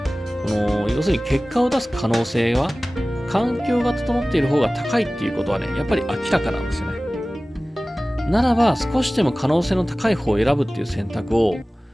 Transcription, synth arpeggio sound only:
0.06 C4
0.47 D4
0.68 D4
0.89 D#4
1.31 D4
1.51 D#4
1.93 F4
2.34 D4
2.76 C4
2.97 C4
3.38 D4
3.59 D4
3.80 D4
4.22 C4
4.43 D4
4.85 F4
5.26 D4
5.68 C4
5.89 C4
6.30 D4
6.51 D4
6.72 D#4
7.14 D4
7.35 D#4
7.76 G4
8.18 D#4
8.60 D4
8.80 C4
9.22 D4
9.43 D4
9.64 D4
10.05 C4
10.27 D4
10.68 F4
11.10 D4
11.52 C4

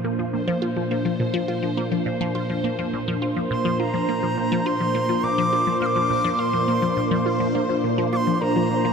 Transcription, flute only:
3.51 C6
3.80 A#5
4.66 C6
5.24 D6
5.82 F6
5.86 D6
6.40 C6
8.13 D6
8.17 C6
8.34 C6
8.42 A#5

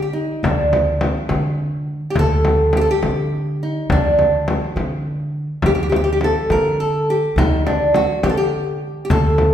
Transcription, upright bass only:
Already playing: D3
0.43 D2
1.30 D3
2.16 D2
3.03 D3
3.90 D2
4.76 D3
5.63 D2
6.50 D3
7.36 D2
8.23 D3
9.10 D2

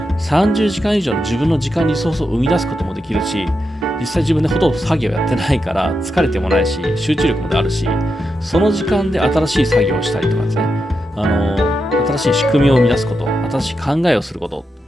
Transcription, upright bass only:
0.09 E2
0.43 E2
0.77 D2
1.44 A1
1.79 A1
2.12 A1
2.80 E2
3.13 E2
3.47 D2
4.14 A1
4.49 A1
4.82 A1
5.50 E2
5.84 E2
6.17 D2
6.85 A1
7.18 A1
7.52 A1
8.19 E2
8.53 E2
8.87 D2
9.55 A1
9.89 A1
10.23 A1
10.90 E2
11.23 E2
11.57 D2
12.25 A1
12.58 B1
12.92 A1
13.59 E2

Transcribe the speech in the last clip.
30時間以上の自分の時間リソースを生み出すこともできるし、実際自分でほとんど作業やってないから 疲れてもないし集中力もあるしその時間で新しい作業をしたりとかですね。あの新しい仕組みを生み出すこと新しい考えをすること